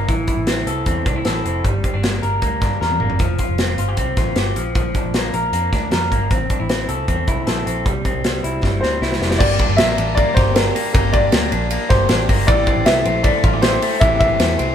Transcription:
Already playing: clean electric guitar A#3 D4 A#4
0.08 picked electric bass A1, clean electric guitar E3, kick, closed hi-hat
0.27 clean electric guitar E4, kick, closed hi-hat
0.37 picked electric bass A1
0.47 clean electric guitar C4, snare, closed hi-hat
0.67 picked electric bass C2, clean electric guitar A4, closed hi-hat
0.86 picked electric bass E2, clean electric guitar C4, kick, closed hi-hat
1.06 picked electric bass C2, clean electric guitar D4, kick, closed hi-hat
1.16 clean electric guitar E4
1.25 picked electric bass A1, clean electric guitar A4, snare, closed hi-hat
1.45 picked electric bass F1, clean electric guitar C4, closed hi-hat
1.64 picked electric bass G1, clean electric guitar G3, kick, closed hi-hat
1.84 clean electric guitar C4, kick, closed hi-hat
1.94 picked electric bass G1, clean electric guitar D4
2.03 clean electric guitar A#3, snare, closed hi-hat
2.22 picked electric bass G1, clean electric guitar A#4, closed hi-hat
2.42 picked electric bass D2, clean electric guitar A#3, kick, closed hi-hat
2.61 picked electric bass G2, clean electric guitar D4, kick, snare, closed hi-hat
2.81 picked electric bass E2, clean electric guitar A#4, snare
2.91 high tom
3.00 picked electric bass G1, clean electric guitar A#3, mid tom
3.10 floor tom
3.19 picked electric bass F1, clean electric guitar F3, kick, closed hi-hat
3.39 clean electric guitar F4, kick, closed hi-hat
3.49 picked electric bass F1
3.58 clean electric guitar C4, snare, closed hi-hat
3.78 picked electric bass G1, clean electric guitar F4, closed hi-hat
3.89 clean electric guitar G4
3.97 picked electric bass C2, clean electric guitar C4, kick, closed hi-hat
4.17 picked electric bass A1, clean electric guitar F4, kick, snare, closed hi-hat
4.36 picked electric bass G1, clean electric guitar G4, snare, closed hi-hat
4.56 picked electric bass A#1, clean electric guitar F3, closed hi-hat
4.75 picked electric bass A#1, clean electric guitar F3, kick, closed hi-hat
4.95 clean electric guitar D4, kick, closed hi-hat
5.05 picked electric bass A#1
5.14 clean electric guitar A#3, snare, closed hi-hat
5.33 picked electric bass A#1, clean electric guitar A#4, closed hi-hat
5.52 picked electric bass F2, clean electric guitar A#3, closed hi-hat
5.73 picked electric bass D2, clean electric guitar D4, kick, snare, closed hi-hat
5.91 picked electric bass F2, clean electric guitar A#4, snare, closed hi-hat
6.11 picked electric bass G1, clean electric guitar A#3, kick, closed hi-hat
6.31 picked electric bass A1, clean electric guitar C4, kick, closed hi-hat
6.50 clean electric guitar D4, kick, closed hi-hat
6.60 picked electric bass A1, clean electric guitar E4
6.69 clean electric guitar C4, snare, closed hi-hat
6.89 picked electric bass C2, clean electric guitar A4, closed hi-hat
7.08 picked electric bass E2, clean electric guitar C4, kick, closed hi-hat
7.27 picked electric bass C2, clean electric guitar E4, kick, closed hi-hat
7.47 picked electric bass A#1, clean electric guitar A4, snare, closed hi-hat
7.66 picked electric bass A#1, clean electric guitar C4, closed hi-hat
7.86 picked electric bass C2, clean electric guitar G3, kick, closed hi-hat
8.05 clean electric guitar C4, kick, closed hi-hat
8.15 picked electric bass C2
8.24 clean electric guitar G3, snare, closed hi-hat
8.44 picked electric bass C2, clean electric guitar E4, closed hi-hat
8.63 picked electric bass G1, clean electric guitar G3, kick, snare
8.80 picked electric bass D2, clean electric guitar C4, upright piano C5, snare
9.01 picked electric bass C2, clean electric guitar E4, snare
9.12 snare
9.20 picked electric bass F1, clean electric guitar G3, snare
9.31 snare
9.39 picked electric bass G1, clean electric guitar A#3 G4, upright piano D5, kick, crash
9.59 clean electric guitar D4, kick, ride
9.69 picked electric bass G1
9.77 picked electric bass A#1, clean electric guitar A#3, upright piano E5, snare, ride
9.98 picked electric bass A1, clean electric guitar D4, ride
10.15 clean electric guitar A#3, upright piano D5, kick, ride
10.34 picked electric bass G1, clean electric guitar G4, upright piano C5, kick, snare, ride
10.54 clean electric guitar D4, upright piano A#4, snare, ride
10.75 clean electric guitar A#3, open hi-hat, ride
10.93 picked electric bass G1, clean electric guitar A#3 G4, upright piano A#4, kick, hi-hat pedal, ride
11.13 clean electric guitar D4, upright piano D5, kick, ride
11.32 picked electric bass D2, clean electric guitar A#3, snare, ride
11.52 picked electric bass A#1, clean electric guitar D4, ride
11.71 clean electric guitar A#3, ride
11.89 picked electric bass G1, clean electric guitar G4, upright piano C5, kick, snare, ride
12.09 picked electric bass A1, clean electric guitar D4, snare, ride
12.29 picked electric bass G1, clean electric guitar A#3, kick, open hi-hat, ride
12.47 picked electric bass A1, clean electric guitar E3 G4, upright piano D5, kick, hi-hat pedal, ride
12.67 clean electric guitar C4, kick, ride
12.77 picked electric bass A1
12.86 picked electric bass C2, clean electric guitar A3, upright piano E5, snare, ride
13.05 picked electric bass A#1, clean electric guitar C4, ride
13.23 clean electric guitar A3, upright piano D5, kick, ride
13.44 picked electric bass A1, clean electric guitar F4, kick, ride
13.53 clean electric guitar G4
13.62 clean electric guitar C4, upright piano C5, snare, ride
13.82 clean electric guitar A3, open hi-hat, ride
14.00 picked electric bass A1, clean electric guitar E3 G4, upright piano E5, kick, hi-hat pedal, ride
14.19 clean electric guitar C4, upright piano E5, kick, ride
14.40 picked electric bass E2, clean electric guitar A3, snare, ride
14.59 picked electric bass C2, clean electric guitar C4, ride

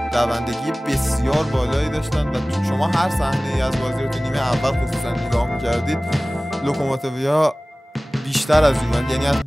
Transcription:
Already playing: upright bass D2, synth texture A4, flute G5
0.11 tonewheel organ A3 C4 E4, closed hi-hat
0.35 closed hi-hat
0.53 closed hi-hat
0.74 closed hi-hat
0.93 upright bass C2, closed hi-hat
1.33 upright bass A1, snare, open hi-hat
1.54 kick
1.73 kick, closed hi-hat
1.94 upright bass A1
2.12 upright bass D2, tonewheel organ F3 C4 E4, kick, closed hi-hat
2.35 snare
2.53 upright bass G2, flute A5, closed hi-hat
2.93 snare, closed hi-hat
3.14 kick
3.31 tonewheel organ E3 F3 C4, snare, closed hi-hat
3.54 kick
3.73 upright bass A1, flute E5, snare, closed hi-hat
4.13 closed hi-hat
4.34 snare
4.53 flute F5, snare, closed hi-hat
4.74 kick
4.93 flute F5, snare, closed hi-hat
5.15 snare
5.30 tonewheel organ E3 G3 A3, kick, closed hi-hat
5.72 upright bass F2, closed hi-hat
6.12 snare, closed hi-hat
6.51 tonewheel organ E3 G3 A3, closed hi-hat
6.74 closed hi-hat
7.95 snare
8.14 snare
8.35 snare
8.51 upright bass A1, tonewheel organ A3 C4 E4, string section C4, clean electric guitar A4, kick, closed hi-hat
8.76 snare
8.93 upright bass D2, clean electric guitar C5, closed hi-hat
9.33 clean electric guitar E5, snare, closed hi-hat

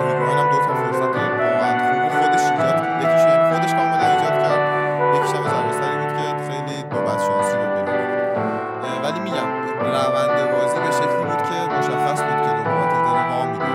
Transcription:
Already playing: harpsichord D3 A3 D4, cello D3, recorder F#4, cornet C5
0.20 cornet B4
0.45 frame drum
0.68 cello C3, harpsichord C3, recorder F#4, cornet A4
0.92 cornet C5, frame drum
1.13 harpsichord B2 B3 D4, cello B2, recorder F#4, cornet D5, frame drum
1.39 cornet E5
1.61 harpsichord B3 D4, recorder F#4, cornet F#5
1.88 frame drum
2.09 cello D3, harpsichord D3 B3 D4, recorder F#4, cornet F#5
2.34 frame drum
2.56 cello E3, harpsichord E3 B3 E4, recorder G4, cornet E5, frame drum
2.81 cornet F#5
3.03 harpsichord B3 E4, recorder G4, cornet E5
3.29 frame drum
3.50 harpsichord B3 E4, cornet G5
3.54 recorder G4
3.78 frame drum
3.99 cello D3, harpsichord D3 B3 F#4, recorder F#4, cornet F#5, frame drum
4.25 cornet E5
4.48 harpsichord B3 F#4, recorder F#4, cornet D5
4.74 frame drum
4.98 recorder F#4, cornet B4
5.22 cornet G4, frame drum
5.45 cello D3, harpsichord D3 A3 F#4, recorder F#4, cornet A4, frame drum
6.19 frame drum
6.67 frame drum
6.91 cello G2, harpsichord G2, cornet B4, recorder D5, frame drum
7.39 harpsichord B3 D4
7.64 cornet G4, frame drum
7.87 harpsichord B2 B3 D4, cello B2, cornet G4, recorder D5
8.12 frame drum
8.35 cello A2, harpsichord A2, cornet F#4, recorder C5, frame drum
8.83 harpsichord C4, cornet E4, recorder C5
9.08 frame drum
9.30 cello C3, harpsichord C3 C4, cornet A4, recorder C5
9.56 frame drum
9.79 harpsichord B2, cello B2, cornet D5, recorder D5, frame drum
10.28 harpsichord B3 D4 F#4
10.52 cornet B4, frame drum
10.75 cello C3, harpsichord C3 B3 D4 F#4, cornet B4, recorder D5
11.00 frame drum
11.22 cello D3, harpsichord D3, cornet A4, recorder F#5, frame drum
11.70 harpsichord A3 D4 F#4, cornet F#4, recorder F#5
11.95 frame drum
12.17 harpsichord A3 D4 F#4, cornet A4, recorder F#5
12.42 frame drum
12.65 harpsichord E3, cello E3, cornet B4, recorder G5, frame drum
13.14 harpsichord B3 E4
13.37 cornet G4, frame drum
13.60 harpsichord C3 B3 E4, cello C3, cornet G4, recorder G5

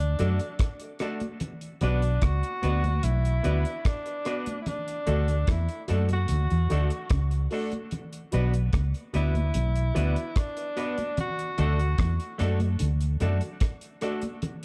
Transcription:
Already playing: fingered electric bass D2, tenor saxophone D4
0.00 closed hi-hat
0.19 fingered electric bass F#2, clean electric guitar F#3 A3 D4 F#4 A4, upright piano F#4 A4 D5, closed hi-hat, low conga
0.39 closed hi-hat
0.59 kick, cross-stick, closed hi-hat
0.80 upright piano A4 D5, closed hi-hat
0.99 clean electric guitar A3 D4 F#4 A4, upright piano F#4 A4 D5, cross-stick, closed hi-hat
1.20 closed hi-hat, high conga
1.40 closed hi-hat, low conga
1.61 closed hi-hat
1.81 fingered electric bass B1, clean electric guitar B2 B3 D4 F#4 B4, tenor saxophone D4, upright piano F#4 B4 D5, closed hi-hat, low conga
2.02 closed hi-hat
2.22 fingered electric bass C#2, clean electric guitar C#3, tenor saxophone F#4, kick, cross-stick, closed hi-hat, high conga
2.43 closed hi-hat
2.62 fingered electric bass D2, clean electric guitar D3 B3 D4 F#4 B4, upright piano F#4 B4 D5, closed hi-hat, high conga
2.84 upright piano B4 D5, closed hi-hat, high conga
3.03 fingered electric bass B1, clean electric guitar B2, tenor saxophone E4, closed hi-hat, high conga, low conga
3.25 closed hi-hat
3.43 fingered electric bass D2, clean electric guitar D3 B3 D4 F#4 B4, upright piano F#4 B4 D5, closed hi-hat, low conga
3.65 closed hi-hat
3.85 tenor saxophone D4, kick, cross-stick, closed hi-hat
4.06 upright piano B4 D5, closed hi-hat
4.25 clean electric guitar B3 D4 F#4 B4, upright piano F#4 B4 D5, cross-stick, closed hi-hat
4.46 closed hi-hat, high conga
4.61 tenor saxophone E4
4.66 tenor saxophone D4, closed hi-hat, low conga
4.88 closed hi-hat
5.06 fingered electric bass D2, clean electric guitar D3 A3 D4 F#4 A4, upright piano F#4 A4 D5, closed hi-hat, low conga
5.28 closed hi-hat
5.47 fingered electric bass E2, clean electric guitar E3, tenor saxophone E4, kick, cross-stick, closed hi-hat, high conga
5.69 closed hi-hat
5.87 fingered electric bass F#2, clean electric guitar F#3 A3 D4 F#4 A4, upright piano F#4 A4 D5, closed hi-hat, high conga
6.09 upright piano A4 D5, closed hi-hat, high conga
6.13 tenor saxophone F#4
6.28 fingered electric bass D2, clean electric guitar D3, closed hi-hat, high conga, low conga
6.50 fingered electric bass E2, clean electric guitar E3, closed hi-hat
6.69 fingered electric bass D2, clean electric guitar D3 A3 D4 F#4 A4, upright piano F#4 A4 D5, closed hi-hat, low conga
6.90 closed hi-hat
7.10 fingered electric bass C#2, clean electric guitar C#3, kick, cross-stick, closed hi-hat
7.31 closed hi-hat
7.50 clean electric guitar A3 D4 F#4 A4, upright piano F#4 A4 D5, open hi-hat
7.71 closed hi-hat, high conga
7.91 closed hi-hat, low conga
8.13 closed hi-hat
8.32 fingered electric bass B1, clean electric guitar B2 B3 D4 F#4 B4, upright piano F#4 B4 D5, closed hi-hat, low conga
8.54 closed hi-hat
8.73 fingered electric bass C#2, clean electric guitar C#3, kick, cross-stick, closed hi-hat, high conga
8.94 closed hi-hat
9.13 fingered electric bass D2, clean electric guitar D3 B3 D4 F#4 B4, tenor saxophone E4, upright piano F#4 B4 D5, closed hi-hat, high conga
9.34 upright piano B4 D5, closed hi-hat, high conga
9.54 fingered electric bass B1, clean electric guitar B2, closed hi-hat, high conga, low conga
9.76 closed hi-hat
9.94 fingered electric bass D2, clean electric guitar D3 B3 D4 F#4 B4, upright piano F#4 B4 D5, closed hi-hat, low conga
10.16 closed hi-hat
10.36 tenor saxophone D4, kick, cross-stick, closed hi-hat
10.57 upright piano B4 D5, closed hi-hat
10.76 clean electric guitar B3 D4 F#4 B4, upright piano F#4 B4 D5, closed hi-hat
10.98 closed hi-hat, high conga
11.17 tenor saxophone F#4, closed hi-hat, low conga
11.39 closed hi-hat
11.57 fingered electric bass D2, clean electric guitar D3 A3 D4 F#4 A4, upright piano F#4 A4 D5, tenor saxophone F#4, closed hi-hat, low conga
11.79 closed hi-hat
11.98 fingered electric bass E2, clean electric guitar E3, kick, cross-stick, closed hi-hat, high conga
12.20 closed hi-hat
12.38 fingered electric bass F#2, clean electric guitar F#3 A3 D4 F#4 A4, upright piano F#4 A4 D5, cross-stick, closed hi-hat, high conga
12.60 closed hi-hat, high conga
12.79 fingered electric bass D2, clean electric guitar D3, closed hi-hat, high conga, low conga
13.01 closed hi-hat
13.20 fingered electric bass F#2, clean electric guitar F#3 A3 D4 F#4 A4, upright piano F#4 A4 D5, closed hi-hat, low conga
13.41 closed hi-hat
13.60 kick, cross-stick, closed hi-hat
13.81 closed hi-hat
14.01 clean electric guitar A3 D4 F#4 A4, upright piano F#4 A4 D5, cross-stick, closed hi-hat
14.22 closed hi-hat, high conga
14.42 closed hi-hat, low conga

